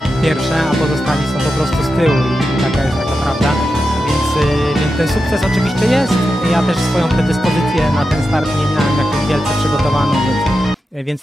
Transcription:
<<
  \new Staff \with { instrumentName = "Lead electric guitar" } { \time 4/4 \key d \mixolydian \tempo 4 = 89 e''8. fis''8. e''4. d''8 e''16 e''16 | fis''16 d''8. b'4 c''8 d''8 fis''8 a''16 a''16 | b''16 fis''8. dis''4 e''8 fis''8 a'8 b'16 dis''16 | f''8 dis''8 bis'8 d''8 dis''8 bis'8 bes'8 bis'16 dis''16 | }
  \new Staff \with { instrumentName = "Clean electric guitar" } { \time 4/4 \key d \mixolydian c8 g8 c'8 g'8 c'8 e'8 c''8 g'8 | d,8 a,8 a,8 a8 a,8 d8 fis'8 a8 | b,8 fis8 b8 fis'8 b8 dis'8 b'8 fis'8 | gis,8 dis8 gis8 dis'8 gis8 bis8 gis'8 dis'8 | }
  \new Staff \with { instrumentName = "Picked electric bass" } { \clef bass \time 4/4 \key d \mixolydian c,8 c,8 c,8 c,8 c,8 c,8 c,8 c,8 | d,,8 d,,8 d,,8 d,,8 d,,8 d,,8 d,,8 d,,8 | b,,8 b,,8 b,,8 b,,8 b,,8 b,,8 b,,8 fis,,8 | gis,,8 gis,,8 gis,,8 gis,,8 gis,,8 gis,,8 gis,,8 b,,8 | }
  \new DrumStaff \with { instrumentName = "Drums" } \drummode { \time 4/4 <hho bd>16 sn16 hho8 <hho sn>8 hho8 hho8 <hho bd>8 tommh8 sn16 sn16 | <hho bd>8 hho8 <hho sn>8 hho8 hho8 <hho bd>8 <hho sn>8 <hho bd>8 | <hho bd>8 hho8 <hho sn>8 hho8 hho8 <hho bd>8 <hho sn>8 <hho bd>8 | <hho bd>8 hho8 <hho sn>8 hho8 hho8 <hho bd>8 <hho sn>8 <hho bd>8 | }
>>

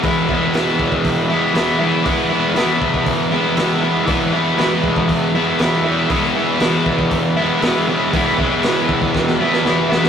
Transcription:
<<
  \new Staff \with { instrumentName = "Overdriven electric guitar" } { \time 4/4 \key e \major \tempo 4 = 119 <e gis b e'>8 <gis b e'>8 <e gis b e'>4. <gis b e'>8 <e gis b e'>8 <gis b e'>8 | <e gis b e'>8 <gis b e'>8 <e gis b e'>4. <gis b e'>8 <e gis b e'>8 <gis b e'>8 | <e gis b e'>8 <gis b e'>8 <e gis b e'>4. <gis b e'>8 <e gis b e'>8 <gis b e'>8 | <e gis b e'>8 <gis b e'>8 <e gis b e'>4. <gis b e'>8 <e gis b e'>8 <gis b e'>8 |
<e gis b e'>8 <gis b e'>8 <e gis b e'>4. <gis b e'>8 <e gis b e'>8 <gis b e'>8 | }
  \new DrumStaff \with { instrumentName = "Drums" } \drummode { \time 4/4 <hho bd>8 bd8 <hho sn>8 bd16 bd16 <hho bd>4 <hho sn>4 | <hho bd>4 <hho sn>8 bd16 bd16 <hho bd>4 <hho sn>4 | <hho bd>4 <hho sn>8 bd16 bd16 <hho bd>4 <hho sn>4 | <hho bd>4 <hho sn>8 bd16 bd16 <hho bd>4 <hho sn>4 |
<hho bd>8 bd8 <hho sn>8 bd16 bd16 <bd sn>16 sn8 sn16 sn8 sn16 sn16 | }
>>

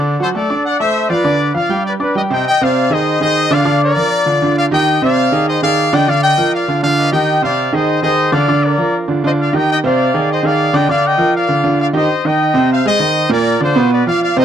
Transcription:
<<
  \new Staff \with { instrumentName = "Trumpet section" } { \time 4/4 \key c \minor \tempo 4 = 199 << { r8 c''8 d''4 fis''8 e''4 d''8~ | d''4 f''4 d''8 b'8 ees''8 g''8 | g''8 f''4 ees''4 ees''4 f''8~ | f''8 d''2~ d''8 f''8 g''8~ |
g''8 f''4. ees''8 f''4 g''8 | f''8 g''4 f''4 f''8 ees''8 g''8~ | g''8 f''4 ees''4 ees''4 f''8~ | f''8 d''4 r4 ees''8 f''8 g''8 |
g''8 f''4. ees''8 f''4 g''8 | f''8 g''4 f''4. f''8 ees''8~ | ees''8 g''4. f''8 ees''4. | d''4 c''4 d''8 f''8 f''8 ees''8 | } \\ { r8 a'8 a'4 d''8 c''4 b'8~ | b'4 d''4 b'8 g'8 b'8 ees''8 | ees''8 d''4 c''4 c''4 d''8~ | d''8 bes'4. r4 d''8 ees''8~ |
ees''8 d''4. c''8 d''4 ees''8 | d''8 ees''4 d''4 d''8 b'8 ees''8~ | ees''8 d''4 c''4 c''4 d''8~ | d''8 bes'4 r4 c''8 d''8 ees''8 |
ees''8 d''4. c''8 d''4 ees''8 | d''8 ees''4 d''4. d''8 c''8~ | c''8 ees''4. c''8 c''4. | bes'4 f'4 b'8 d''8 d''8 c''8 | } >> }
  \new Staff \with { instrumentName = "Grand piano" } { \time 4/4 \key c \minor <d d' d''>8 <fis fis' fis''>8 <a a' a''>8 <d' d'' d'''>4 <a a' a''>4 <f f' f''>8 | <d d' d''>4 <f f' f''>8 <g g' g''>4 <d' d'' d'''>8 <g g' g''>8 <c c' c''>8 | r8 <c c' c''>4 <ees ees' aes'>4 <ees ees' aes'>4 <d d' d''>8 | <d d' d''>4 <f f' bes'>4 <d d' f'>8 <d d' f'>4 <ees ees' g'>8~ |
<ees ees' g'>8 <c c' c''>4 <ees ees' aes'>4 <ees ees' aes'>4 <d d' d''>8 | <d d' d''>4 <f f' bes'>4 <d d' f'>8 <d d' f'>4 <ees ees' g'>8~ | <ees ees' g'>8 <c c' c''>4 <ees ees' aes'>4 <ees ees' aes'>4 <d d' d''>8 | <d d' d''>4 <f f' bes'>4 <d d' f'>8 <d d' f'>4 <ees ees' g'>8~ |
<ees ees' g'>8 <c c' c''>4 <ees ees' aes'>4 <ees ees' aes'>4 <d d' d''>8 | <d d' d''>4 <f f' bes'>4 <d d' f'>8 <d d' f'>4 <ees ees' g'>8 | r8 <ees ees' ees''>4 <c c' c''>4 <aes aes' aes''>8 <ees ees' ees''>4 | <bes, bes bes'>4 <d d' d''>8 <b, b b'>4 <f f' f''>4 <c c' c''>8 | }
>>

